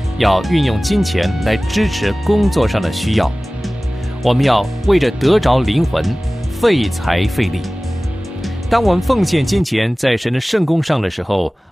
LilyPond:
<<
  \new Staff \with { instrumentName = "Trumpet" } { \time 4/4 \key b \major \tempo 4 = 150 r8 ais''8 gis''4 fis''4 fis''4 | ais''2 ais''4. r8 | r1 | r1 |
r1 | r1 | }
  \new Staff \with { instrumentName = "Clean electric guitar" } { \time 4/4 \key b \major <e fis'>8 cis'8 fis'8 cis'8 fis'8 ais8 cis'8 ais8 | <e fis'>8 cis'8 fis'8 cis'8 fis'8 ais8 cis'8 ais8 | dis8 cis'16 dis'16 fis'8 dis'8 ais8 fis'8 dis'8 ais8 | dis8 cis'16 dis'16 fis'8 dis'8 ais8 fis'8 dis'8 ais8 |
e8 cis'8 fis'8 cis'8 ais8 fis'8 cis'8 ais8 | e8 cis'8 fis'8 b16 cis'16 ais8 fis'8 b16 cis'16 ais8 | }
  \new Staff \with { instrumentName = "Overdriven electric guitar" } { \time 4/4 \key b \major <fis, cis e ais cis' fis'>8. <e ais cis' fis'>8 <e ais cis' fis'>4~ <e ais cis' fis'>16 <e ais cis' fis'>8 <e ais cis' fis'>8 <e ais cis' fis'>8 | <fis, cis e ais cis' fis'>8. <e ais cis' fis'>8 <e ais cis' fis'>4~ <e ais cis' fis'>16 <e ais cis' fis'>8 <e ais cis' fis'>8 <e ais cis' fis'>8 | <fis ais dis' fis'>8 <b, fis ais dis' fis'>8. <b, fis ais dis' fis'>8. <fis ais dis' fis'>8. <ais dis' fis'>8 <ais dis' fis'>8. | <fis ais dis' fis'>8 <b, fis ais dis' fis'>8. <b, fis ais dis' fis'>8. <fis ais dis' fis'>8. <ais dis' fis'>8 <ais dis' fis'>8. |
<e ais cis' fis'>8 <fis, cis e ais cis' fis'>8. <fis, cis e ais cis' fis'>8. <e ais cis' fis'>8. <e ais cis' fis'>8 <e ais cis' fis'>8. | <e ais cis' fis'>8 <fis, cis e ais cis' fis'>8. <fis, cis e ais cis' fis'>8. <e ais cis' fis'>8. <e ais cis' fis'>8 <e ais cis' fis'>8. | }
  \new Staff \with { instrumentName = "Fingered electric bass" } { \clef bass \time 4/4 \key b \major fis,,4 cis,8 dis,8 cis,8 e,8 dis,8 cis,8 | fis,,4 cis,8 dis,8 cis,8 fis,4 e,8 | b,,8 r16 b,,16 ais,,8 b,,2 ais,,8 | b,,8 r16 b,,16 ais,,8 b,,4. fis,,8 ais,,8 |
fis,,8 r16 fis,,16 e,,8 fis,,2 e,,8 | fis,,8 r16 fis,,16 e,,8 fis,,2 ais,,8 | }
  \new DrumStaff \with { instrumentName = "Drums" } \drummode { \time 4/4 <hho bd>8 <hho bd>8 <hho sn>8 <hho sn>8 <hho bd>8 hho8 <hho sn>8 <hho bd>8 | <hho bd>8 <hho bd>8 <hho sn>8 hho8 <hho bd>8 <hho bd>8 <hho sn>8 <hho sn>16 sn16 | <hh bd>8 hh8 <hh sn>8 <hh bd sn>8 <hh bd>8 hh8 <hh sn>8 hho8 | <hh bd>8 hh8 <hh sn>8 <hh bd>8 <hh bd>8 <hh bd>8 <hh sn>8 <hho bd>8 |
<hh bd>8 hh8 <hh sn>8 <hh bd sn>8 <hh bd>8 hh8 <hh sn>8 hho8 | <hh bd>8 hh8 <hh sn>8 <hh bd>8 <hh bd>8 <hh bd>8 <hh sn>8 <hho toml>16 tomfh16 | }
>>